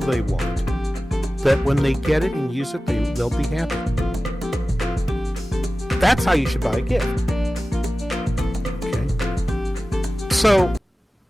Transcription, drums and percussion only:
0.01 low bongo, shaker
0.12 kick, cross-stick, high bongo, shaker
0.28 mid tom, shaker
0.40 cross-stick, clap, high bongo, shaker
0.57 shaker
0.68 kick, low conga, shaker
0.84 shaker
0.95 low bongo, shaker
1.11 shaker
1.23 high bongo, shaker
1.38 shaker
1.50 kick, cross-stick, clap
1.66 mid tom, shaker
1.77 kick, cross-stick, low conga, shaker
1.94 low bongo, shaker
2.05 kick, cross-stick, low conga, shaker
2.21 low bongo, shaker
2.88 kick, low conga, shaker
3.05 shaker
3.16 open hi-hat, low bongo, shaker
3.32 shaker
3.43 high bongo, shaker
3.58 shaker
3.71 cross-stick, clap
3.87 mid tom, shaker
3.97 kick, cross-stick, low conga, shaker
4.14 low bongo, shaker
4.25 cross-stick, low conga, shaker
4.42 low bongo, shaker
4.53 kick, cross-stick, high bongo, shaker
4.69 mid tom, shaker
4.81 cross-stick, clap, high bongo, shaker
4.97 shaker
5.08 kick, low conga, shaker
5.25 shaker
5.36 open hi-hat, low bongo, shaker
5.52 shaker
5.64 high bongo, shaker
5.79 shaker
5.91 kick, cross-stick, clap
6.07 mid tom, shaker
6.18 kick, cross-stick, low conga, shaker
6.34 low bongo, shaker
6.45 kick, cross-stick, low conga, shaker
6.62 low bongo, shaker
6.73 kick, cross-stick, high bongo, shaker
6.89 mid tom, shaker
7.01 cross-stick, clap, high bongo, shaker
7.17 shaker
7.28 kick, low conga, shaker
7.45 shaker
7.56 open hi-hat, low bongo, shaker
7.72 shaker
7.84 high bongo, shaker
7.99 shaker
8.11 cross-stick, clap
8.27 mid tom, shaker
8.37 kick, cross-stick, low conga, shaker
8.54 low bongo, shaker
8.65 cross-stick, low conga, shaker
8.82 low bongo, shaker
8.93 kick, cross-stick, high bongo, shaker
9.09 mid tom, shaker
9.21 cross-stick, clap, high bongo, shaker
9.37 shaker
9.48 kick, low conga, shaker
9.65 shaker
9.76 low bongo, shaker
9.92 shaker
10.03 high bongo, shaker
10.19 shaker
10.31 kick, cross-stick, clap
10.47 mid tom, shaker
10.58 kick, cross-stick, low conga, shaker

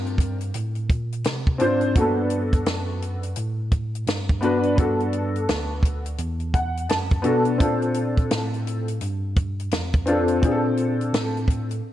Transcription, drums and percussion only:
0.06 closed hi-hat
0.18 kick, closed hi-hat
0.41 closed hi-hat
0.54 closed hi-hat
0.75 closed hi-hat
0.90 kick, closed hi-hat
1.12 closed hi-hat
1.24 snare, closed hi-hat
1.47 kick
1.60 closed hi-hat
1.81 closed hi-hat
1.95 kick, closed hi-hat
2.30 closed hi-hat
2.53 kick, closed hi-hat
2.66 snare, closed hi-hat
3.02 closed hi-hat
3.23 closed hi-hat
3.36 closed hi-hat
3.71 kick, closed hi-hat
3.95 closed hi-hat
4.07 snare, closed hi-hat
4.29 kick, closed hi-hat
4.42 closed hi-hat
4.63 closed hi-hat
4.78 kick, closed hi-hat
5.00 closed hi-hat
5.13 closed hi-hat
5.36 closed hi-hat
5.49 snare, closed hi-hat
5.83 kick, closed hi-hat
6.06 closed hi-hat
6.18 closed hi-hat
6.40 closed hi-hat
6.54 kick, closed hi-hat
6.77 closed hi-hat
6.89 snare, closed hi-hat
7.10 kick, closed hi-hat
7.24 closed hi-hat
7.45 closed hi-hat
7.60 kick, closed hi-hat
7.82 closed hi-hat
7.94 closed hi-hat
8.17 kick, closed hi-hat
8.31 snare, closed hi-hat
8.54 closed hi-hat
8.67 closed hi-hat
8.88 closed hi-hat
9.01 closed hi-hat
9.36 kick, closed hi-hat
9.59 closed hi-hat
9.71 snare, closed hi-hat
9.93 kick, closed hi-hat
10.07 closed hi-hat
10.28 closed hi-hat
10.43 kick, closed hi-hat
10.77 closed hi-hat
11.01 closed hi-hat
11.14 snare, closed hi-hat
11.37 closed hi-hat
11.48 kick, closed hi-hat
11.71 closed hi-hat

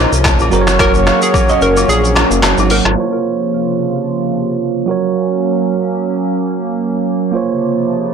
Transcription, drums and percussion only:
0.13 shaker
0.25 finger snap, kick, cross-stick, clap, low woodblock, shaker
0.39 high agogo, shaker
0.52 shaker
0.67 finger snap, cross-stick, shaker
0.79 finger snap, kick, cross-stick, high agogo, shaker
0.94 shaker
1.07 finger snap, cross-stick, shaker
1.22 shaker
1.34 kick, high agogo, shaker
1.49 shaker
1.61 shaker
1.77 high agogo, shaker
1.89 shaker
2.04 shaker
2.15 finger snap, cross-stick, high agogo, shaker
2.31 shaker
2.43 finger snap, cross-stick, clap, low woodblock, shaker
2.58 high agogo, shaker
2.70 open hi-hat, shaker
2.85 finger snap, cross-stick, shaker

